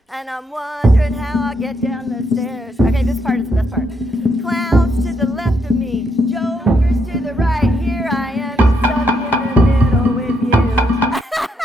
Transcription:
0.85 taiko, taiko high
0.98 taiko high
1.10 taiko high
1.22 taiko high
1.34 taiko high
1.46 taiko high
1.59 taiko high
1.71 taiko high
1.83 taiko high
1.96 taiko high
2.07 taiko high
2.19 taiko high
2.31 taiko high
2.44 taiko high
2.68 taiko high
2.80 taiko, taiko high
2.92 taiko high
3.04 taiko high
3.17 taiko high
3.29 taiko high
3.40 taiko high
3.52 taiko, taiko high
3.65 taiko high
3.77 taiko high
3.89 taiko high
4.01 taiko high
4.13 taiko high
4.25 taiko high
4.38 taiko high
4.50 taiko high
4.62 taiko high
4.73 taiko, taiko high
4.86 taiko high
4.98 taiko high
5.10 taiko high
5.22 taiko high
5.45 taiko, taiko high
5.58 taiko high
5.70 taiko high
5.83 taiko high
5.94 taiko high
6.06 taiko high
6.18 taiko high
6.30 taiko high
6.43 taiko high
6.55 taiko high
6.66 taiko, taiko high
6.78 taiko high
6.90 taiko high
7.02 taiko high
7.14 taiko high
7.27 taiko high
7.38 taiko, taiko high
7.51 taiko high
7.62 taiko, taiko high
7.75 taiko high
7.87 taiko high
8.00 taiko high
8.12 taiko high
8.24 taiko high
8.36 taiko high
8.48 taiko high
8.59 taiko rim, taiko, taiko high, high woodblock
8.61 taiko rim
8.84 taiko rim, taiko high
8.96 taiko high, high woodblock
9.08 taiko rim, taiko high, high woodblock
9.32 taiko rim, taiko high, high woodblock
9.45 taiko high
9.56 taiko, taiko low-mid, taiko mid, taiko high, high woodblock
9.81 taiko low-mid, taiko mid, taiko high, high woodblock
9.92 taiko low-mid, taiko mid, taiko high
10.05 taiko high, high woodblock
10.29 taiko high, high woodblock
10.42 taiko high
10.53 taiko rim, taiko, taiko high, high woodblock
10.78 taiko rim, taiko high
10.89 taiko high, high woodblock
11.01 taiko rim, taiko high, high woodblock

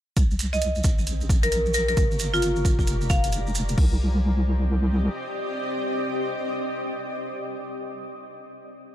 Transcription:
0.17 C2, kick, closed hi-hat, maracas
0.31 maracas
0.39 closed hi-hat, maracas
0.53 D#5, maracas
0.61 closed hi-hat, maracas
0.75 maracas
0.84 A#1, kick, maracas
0.98 maracas
1.07 closed hi-hat, maracas
1.21 maracas
1.29 kick, maracas
1.43 A#4, closed hi-hat, maracas
1.52 A#4, closed hi-hat, maracas
1.66 maracas
1.74 A#4, maracas
1.89 A#4, closed hi-hat, maracas
1.97 G1, kick, closed hi-hat, maracas
2.11 maracas
2.19 closed hi-hat, maracas
2.34 F4, maracas
2.42 closed hi-hat, maracas
2.56 maracas
2.65 kick, maracas
2.79 kick, maracas
2.87 F1, closed hi-hat, maracas
3.01 maracas
3.10 F5, kick, maracas
3.24 closed hi-hat, maracas
3.32 closed hi-hat, maracas
3.47 maracas
3.55 maracas
3.69 closed hi-hat, maracas
3.77 C2 C4, kick, crash
3.86 G4
3.93 D5
3.98 D#5

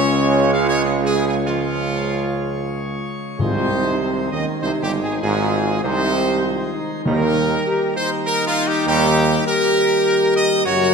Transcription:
Already playing: C#2 C#3 G#3 C#4 F4 C#5
0.53 F4 F5
0.68 C#4 C#5
0.84 G#3 G#4
1.04 G#3 G#4
1.25 G#3 G#4
1.47 F3 F4
3.39 C2 G#2 C3 D#3 G#3 D#4 F4 C5
3.71 D#4
4.01 C4
4.32 D#2 D#3 C#4 D#5
4.62 C2 C3 D#4 C5
4.82 G1 G2 G4
5.02 G#1 G#2 G#4
5.22 G#1 G#2 F4 G#4
5.84 C2 C3 D#4 C5
6.13 G4
6.44 F4
6.75 D#4
7.05 D#2 D#3 G3 A#3 A#4
7.66 G4
7.96 D#4 C5
8.26 A#4
8.47 F4
8.67 G4
8.86 D#2 D#3 G3 G4
9.47 G4 A#4
10.36 D#5
10.65 F#2 C#3 F#3 A#3 F#4 A#4 C#5

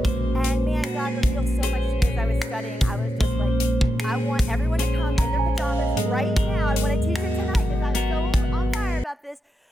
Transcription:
Already playing: B3 F#4 B4
0.02 A#1 A#2 G#3 A#3 C#4 C5, kick, closed hi-hat
0.08 C5
0.44 closed hi-hat
0.84 F#4, finger snap, closed hi-hat
1.05 G#4
1.23 A#1, kick, closed hi-hat
1.63 C#4 G#4 C5, closed hi-hat
2.02 A#1 C#4, kick, closed hi-hat
2.42 finger snap, closed hi-hat
2.81 A#2, kick, closed hi-hat
3.18 A#1 A#2 G#3 A#3 C#4 C5, kick, closed hi-hat
3.23 C5
3.60 closed hi-hat
3.81 A#2, kick
4.00 G#4, finger snap, closed hi-hat
4.39 A#1, kick, closed hi-hat
4.79 C#4 G#4 C5, closed hi-hat
5.18 A#1 C#4 A#5, kick, closed hi-hat
5.39 G#5
5.56 A#2 G#3 C#4 C5 F5, finger snap, closed hi-hat
5.78 D#5
5.94 G#2 F#3 G#3 B3 D#5, closed hi-hat
6.00 A4
6.06 A#4
6.36 G#1 G#3 A#4, kick, closed hi-hat
6.76 closed hi-hat
6.98 D#2
7.15 F#4, finger snap, closed hi-hat
7.55 G#1, kick, closed hi-hat
7.95 B3 F#4 A#4, closed hi-hat
8.34 G#1 B3, kick, closed hi-hat
8.74 finger snap, closed hi-hat

